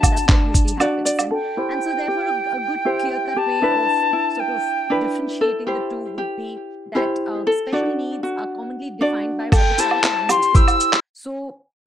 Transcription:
0.00 0.27 D4 medium
0.00 0.79 F#4 medium
0.00 1.31 A4 medium
0.00 0.77 A5 loud
0.00 kick medium
0.00 cabasa medium
0.00 low woodblock medium
0.17 cabasa soft
0.28 0.78 D4 medium
0.28 kick loud
0.28 clap medium
0.28 cabasa soft
0.54 kick medium
0.54 cabasa medium
0.68 cabasa soft
0.80 1.36 D4 medium
0.80 1.37 F#4 medium
0.80 1.04 D5 medium
0.80 cabasa soft
0.80 low woodblock medium
1.05 1.30 D5 medium
1.05 cabasa medium
1.19 cabasa soft
1.19 low woodblock medium
1.31 2.86 A4 medium
1.31 3.39 G5 medium
1.57 2.85 E4 soft
1.57 2.08 G4 soft
1.57 2.85 C5 medium
2.08 2.85 G4 medium
2.85 3.36 E4 medium
2.85 3.36 G4 soft
2.85 3.42 C5 medium
3.36 3.62 G4 medium
3.36 4.41 A5 loud
3.62 4.89 D4 soft
3.62 4.12 E4 soft
3.62 4.90 B4 medium
4.13 4.90 E4 medium
4.39 5.16 G5 medium
4.90 5.47 D4 medium
4.90 5.67 E4 soft
4.90 5.47 B4 medium
5.41 5.66 A4 medium
5.67 6.94 E4 soft
5.67 6.17 G4 medium
5.67 6.95 C5 medium
6.18 6.94 G4 medium
6.95 7.52 E4 medium
6.95 7.46 G4 medium
6.95 7.52 C5 medium
7.47 9.52 A4 medium
7.72 8.99 D4 medium
7.72 8.22 F#4 medium
7.72 9.01 D5 medium
8.23 9.00 F#4 medium
9.01 9.57 D4 medium
9.01 9.57 F#4 medium
9.01 9.52 D5 medium
9.52 11.01 A4 medium
9.52 9.81 G5 loud
9.52 kick loud
9.52 crash loud
9.52 cabasa soft
9.52 low woodblock medium
9.78 10.03 E4 medium
9.78 10.03 G4 medium
9.78 10.54 C5 medium
9.78 10.31 A5 loud
9.78 cabasa medium
9.91 low woodblock medium
10.03 10.29 E4 medium
10.03 clap medium
10.03 cabasa soft
10.29 10.55 G4 medium
10.29 10.57 C6 loud
10.29 cabasa medium
10.29 low woodblock medium
10.42 cabasa soft
10.55 11.01 E4 medium
10.55 11.01 G4 medium
10.55 11.01 C5 medium
10.55 11.01 E6 loud
10.55 kick loud
10.55 cabasa soft
10.68 cabasa soft
10.68 low woodblock medium
10.80 cabasa medium
10.93 clap medium
10.93 cabasa soft

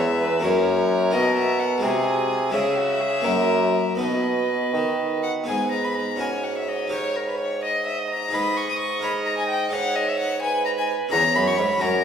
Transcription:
0.00 0.40 E2 medium
0.00 0.40 G#3 medium
0.00 0.39 C#4 medium
0.00 0.41 G#4 medium
0.00 0.46 E5 medium
0.20 0.43 B4 medium
0.40 1.09 F#2 medium
0.40 1.09 A#3 medium
0.40 1.10 C#4 medium
0.40 1.11 F#4 medium
0.40 1.85 A#4 medium
0.44 1.15 F#2 medium
0.44 1.12 C#5 medium
1.10 1.79 B2 medium
1.10 1.85 B2 medium
1.10 1.78 D#4 medium
1.10 1.80 F#4 medium
1.10 1.36 D#5 medium
1.37 1.61 E5 medium
1.60 1.82 F#5 medium
1.78 2.48 G#3 medium
1.78 2.49 D#4 medium
1.78 2.50 F#4 medium
1.82 2.49 C3 medium
1.82 2.53 C3 medium
1.82 2.54 G#4 medium
1.82 2.54 G#5 medium
2.50 3.21 G#3 medium
2.50 3.21 C#4 medium
2.50 3.22 E4 medium
2.50 3.98 E5 medium
2.54 3.26 C#3 medium
2.54 3.21 C#3 medium
2.54 2.79 G#4 medium
2.77 3.02 F#4 medium
3.01 3.25 G#4 medium
3.21 3.81 F#2 medium
3.21 3.94 A#3 medium
3.21 3.95 C#4 medium
3.21 3.96 F#4 medium
3.21 3.98 A#4 medium
3.25 3.95 F#2 medium
3.95 4.72 B2 medium
3.95 5.42 B3 medium
3.95 5.43 D#4 medium
3.95 5.44 F#4 medium
3.95 5.25 B4 medium
3.95 5.21 D#5 medium
4.00 4.71 B2 medium
4.73 5.46 D#3 medium
4.73 5.44 D#3 medium
5.23 5.31 F#5 medium
5.44 8.29 G#2 medium
5.44 6.16 B3 soft
5.44 6.16 D#4 soft
5.44 6.17 G#4 soft
5.44 5.71 G#5 medium
5.48 8.29 G#2 soft
5.48 6.16 B4 medium
5.72 5.86 A#5 medium
5.84 5.97 B5 medium
5.95 6.22 A#5 medium
6.16 6.87 C#4 soft
6.16 6.88 F#4 soft
6.16 6.89 A#4 soft
6.20 7.64 C#5 medium
6.20 6.45 G#5 medium
6.44 6.56 F#5 medium
6.58 6.70 E5 medium
6.68 6.92 D#5 medium
6.88 8.27 D#4 soft
6.88 8.28 G4 soft
6.88 8.28 A#4 soft
6.92 7.18 C#5 medium
7.16 7.28 A#4 medium
7.29 7.40 B4 medium
7.40 7.63 C#5 medium
7.63 8.32 D#5 medium
7.63 7.86 D#5 medium
7.86 8.00 E5 medium
7.99 8.09 D#5 medium
8.10 8.35 A#5 medium
8.29 10.95 G#2 medium
8.29 8.98 D#4 soft
8.29 8.99 G#4 soft
8.29 9.00 B4 soft
8.29 9.74 D#5 medium
8.33 11.09 G#2 medium
8.33 8.58 B5 medium
8.57 8.68 C#6 medium
8.69 8.78 D#6 medium
8.79 9.02 C#6 medium
8.99 9.68 D#4 soft
8.99 9.70 A#4 soft
8.99 9.70 C#5 soft
9.04 9.12 B5 medium
9.26 9.37 A#5 medium
9.38 9.48 G#5 medium
9.49 9.71 G5 medium
9.69 11.07 D#4 soft
9.69 11.08 G#4 soft
9.69 11.08 B4 soft
9.69 9.97 F#5 medium
9.73 10.42 C#5 medium
9.96 10.10 D#5 medium
10.09 10.19 E5 medium
10.19 10.42 F#5 medium
10.42 11.14 B4 medium
10.42 10.65 G#5 medium
10.65 10.70 A#5 medium
10.79 10.90 G#5 medium
11.09 11.23 E2 medium
11.09 11.77 C#4 medium
11.09 11.79 G#4 soft
11.09 11.80 C#5 soft
11.09 11.37 A#5 loud
11.13 11.34 E2 medium
11.13 11.83 C#5 medium
11.35 11.58 F#2 medium
11.35 11.57 F#2 medium
11.35 11.49 B5 medium
11.48 11.59 C#6 medium
11.57 11.69 G#2 medium
11.57 11.80 G#2 medium
11.57 11.82 B5 medium
11.78 12.04 F#2 medium
11.78 12.03 C#4 medium
11.78 12.04 F#4 medium
11.78 12.04 A#4 medium
11.78 12.04 C#5 soft
11.78 12.04 A#5 medium
11.82 12.03 F#2 medium

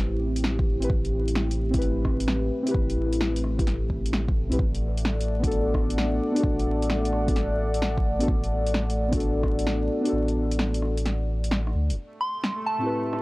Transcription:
0.00 0.89 A1 medium
0.00 11.94 A3 medium
0.00 4.55 C4 medium
0.00 4.56 E4 medium
0.00 4.56 G4 medium
0.36 closed hi-hat medium
0.44 snare loud
0.59 kick loud
0.80 0.88 C4 medium
0.80 0.89 E4 medium
0.80 0.90 G4 medium
0.80 closed hi-hat medium
0.84 0.90 B4 loud
0.90 2.50 A1 loud
0.90 kick loud
1.05 closed hi-hat soft
1.28 closed hi-hat medium
1.35 snare loud
1.51 closed hi-hat soft
1.70 2.61 C4 medium
1.70 2.62 E4 medium
1.70 kick loud
1.70 closed hi-hat medium
1.76 2.64 G4 medium
1.76 2.65 B4 loud
1.82 closed hi-hat soft
2.05 kick medium
2.05 cross-stick medium
2.20 closed hi-hat medium
2.28 snare loud
2.63 3.53 C4 medium
2.63 3.55 E4 medium
2.63 closed hi-hat medium
2.68 3.56 G4 medium
2.68 3.57 B4 loud
2.74 2.96 A1 loud
2.74 kick loud
2.90 closed hi-hat soft
2.98 4.51 A1 medium
3.13 closed hi-hat medium
3.21 snare loud
3.36 closed hi-hat soft
3.44 cross-stick soft
3.57 3.62 C4 medium
3.57 3.63 E4 medium
3.57 3.64 G4 medium
3.57 kick loud
3.57 closed hi-hat medium
3.61 3.64 B4 medium
3.67 snare medium
3.67 closed hi-hat soft
3.90 kick medium
4.06 closed hi-hat medium
4.13 snare loud
4.28 kick loud
4.49 4.59 B1 loud
4.49 4.57 C4 medium
4.49 4.58 E4 medium
4.49 4.58 G4 medium
4.49 4.59 B4 loud
4.49 closed hi-hat soft
4.59 6.20 A1 medium
4.59 11.94 A4 medium
4.59 11.94 D5 medium
4.59 11.94 F#5 medium
4.59 kick loud
4.75 closed hi-hat soft
4.98 closed hi-hat soft
5.05 snare loud
5.21 closed hi-hat soft
5.39 6.30 B3 medium
5.39 6.31 D4 medium
5.44 6.33 F#4 medium
5.44 6.34 A4 loud
5.44 kick medium
5.44 closed hi-hat medium
5.51 closed hi-hat soft
5.74 kick medium
5.74 cross-stick medium
5.90 closed hi-hat medium
5.98 snare loud
6.32 7.22 B3 medium
6.32 7.24 D4 medium
6.36 7.25 F#4 medium
6.36 7.27 A4 loud
6.36 closed hi-hat soft
6.43 6.65 A1 loud
6.43 kick loud
6.59 closed hi-hat soft
6.67 8.27 A1 medium
6.82 closed hi-hat medium
6.90 snare loud
7.05 closed hi-hat soft
7.13 cross-stick soft
7.26 7.32 B3 medium
7.26 7.33 D4 medium
7.26 7.33 F#4 medium
7.26 7.34 A4 medium
7.26 kick medium
7.26 closed hi-hat medium
7.36 snare medium
7.36 closed hi-hat soft
7.74 closed hi-hat medium
7.82 snare loud
7.97 kick loud
8.19 8.27 B3 medium
8.19 8.28 D4 medium
8.19 8.28 F#4 medium
8.19 8.29 A4 loud
8.19 closed hi-hat medium
8.28 9.89 A1 loud
8.28 kick loud
8.44 closed hi-hat soft
8.67 closed hi-hat medium
8.74 snare loud
8.90 closed hi-hat soft
9.09 9.99 B3 medium
9.09 10.01 D4 medium
9.13 10.02 F#4 medium
9.13 10.03 A4 loud
9.13 kick medium
9.13 closed hi-hat medium
9.20 closed hi-hat soft
9.43 kick medium
9.43 cross-stick medium
9.59 closed hi-hat medium
9.67 snare medium
10.01 10.92 B3 medium
10.01 10.93 D4 medium
10.05 10.94 F#4 medium
10.05 10.96 A4 loud
10.05 closed hi-hat medium
10.12 10.34 A1 loud
10.28 closed hi-hat soft
10.36 11.74 A1 medium
10.51 closed hi-hat medium
10.59 snare loud
10.74 closed hi-hat soft
10.82 cross-stick soft
10.97 closed hi-hat medium
11.06 snare medium
11.06 closed hi-hat soft
11.44 closed hi-hat medium
11.51 snare medium
11.67 cross-stick soft
11.75 11.92 D2 medium
11.90 11.97 E1 medium
11.90 closed hi-hat medium
11.97 13.21 A3 medium
11.97 13.21 C4 medium
11.97 13.21 A4 medium
11.97 13.21 G5 medium
12.21 12.45 C6 medium
12.44 snare medium
12.66 13.05 A5 medium
12.78 13.21 A2 medium
12.78 13.21 C4 medium
12.78 13.21 E4 medium
12.84 13.21 G4 medium
12.84 13.21 B4 medium
13.13 cross-stick medium

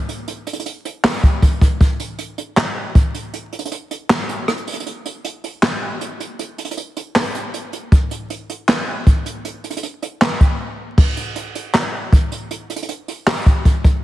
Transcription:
0.09 closed hi-hat medium
0.28 closed hi-hat medium
0.47 closed hi-hat medium
0.53 closed hi-hat medium
0.60 closed hi-hat medium
0.66 closed hi-hat medium
0.85 closed hi-hat medium
1.04 snare loud
1.04 clap medium
1.09 closed hi-hat medium
1.14 closed hi-hat medium
1.18 closed hi-hat soft
1.23 kick medium
1.23 closed hi-hat medium
1.42 kick medium
1.42 closed hi-hat medium
1.61 kick loud
1.61 closed hi-hat medium
1.81 kick loud
1.81 closed hi-hat medium
2.00 closed hi-hat medium
2.19 closed hi-hat medium
2.38 closed hi-hat medium
2.57 snare loud
2.57 clap loud
2.95 kick medium
2.95 closed hi-hat medium
3.14 closed hi-hat medium
3.33 closed hi-hat medium
3.53 closed hi-hat medium
3.59 closed hi-hat medium
3.65 closed hi-hat medium
3.72 closed hi-hat medium
3.91 closed hi-hat medium
4.10 snare loud
4.10 clap loud
4.29 closed hi-hat medium
4.48 cross-stick loud
4.48 closed hi-hat medium
4.58 closed hi-hat soft
4.67 closed hi-hat medium
4.67 open hi-hat medium
4.74 closed hi-hat medium
4.80 closed hi-hat medium
4.86 closed hi-hat medium
5.05 closed hi-hat medium
5.24 closed hi-hat medium
5.44 closed hi-hat medium
5.63 snare loud
5.63 clap medium
6.01 closed hi-hat medium
6.20 closed hi-hat medium
6.39 closed hi-hat medium
6.58 closed hi-hat medium
6.65 closed hi-hat medium
6.71 closed hi-hat medium
6.77 closed hi-hat medium
6.97 closed hi-hat medium
7.16 snare loud
7.16 clap medium
7.20 closed hi-hat medium
7.25 closed hi-hat medium
7.30 closed hi-hat soft
7.35 closed hi-hat medium
7.54 closed hi-hat medium
7.73 closed hi-hat medium
7.92 kick loud
7.92 closed hi-hat medium
8.11 closed hi-hat medium
8.30 closed hi-hat medium
8.50 closed hi-hat medium
8.68 snare loud
8.68 clap medium
9.07 kick medium
9.07 closed hi-hat medium
9.26 closed hi-hat medium
9.45 closed hi-hat medium
9.64 closed hi-hat soft
9.70 closed hi-hat medium
9.77 closed hi-hat medium
9.83 closed hi-hat medium
10.02 closed hi-hat medium
10.21 snare loud
10.21 clap medium
10.40 kick medium
10.40 closed hi-hat medium
10.98 kick loud
10.98 crash loud
11.17 closed hi-hat medium
11.36 closed hi-hat medium
11.55 closed hi-hat medium
11.74 snare loud
11.74 clap loud
12.12 kick medium
12.12 closed hi-hat medium
12.32 closed hi-hat medium
12.51 closed hi-hat medium
12.70 closed hi-hat medium
12.76 closed hi-hat medium
12.83 closed hi-hat medium
12.89 closed hi-hat medium
13.08 closed hi-hat medium
13.27 snare loud
13.27 clap loud
13.32 closed hi-hat medium
13.37 closed hi-hat medium
13.41 closed hi-hat soft
13.46 kick medium
13.46 closed hi-hat medium
13.65 kick medium
13.65 closed hi-hat medium
13.84 kick loud
13.84 closed hi-hat medium

